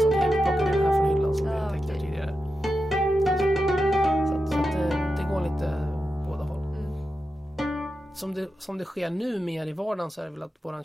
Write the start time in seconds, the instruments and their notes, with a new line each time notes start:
Already playing: double bass D2
0.11 oud G4
0.21 oud F#4
0.32 oud G4
0.45 oud F#4
0.59 oud G4
0.66 oud F#4
0.73 oud G4
2.64 oud A4
2.91 oud G4
3.15 double bass D2
3.26 oud F#4
3.40 oud G4
3.56 oud G4
3.68 oud F#4
3.78 oud G4
3.92 oud G4
4.04 oud D#4
4.51 oud D4
4.64 oud D#4
4.91 oud D4
7.59 oud D4